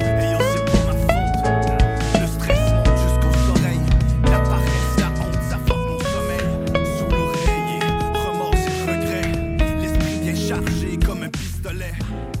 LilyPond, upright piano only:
\new Staff \with { instrumentName = "Upright piano" } { \time 4/4 \key e \major \tempo 4 = 85 <a gis' cis''>4. r8 <a gis' cis''>2 | <b a' dis''>2 <b a' d'' dis''>2 | r1 | r1 | }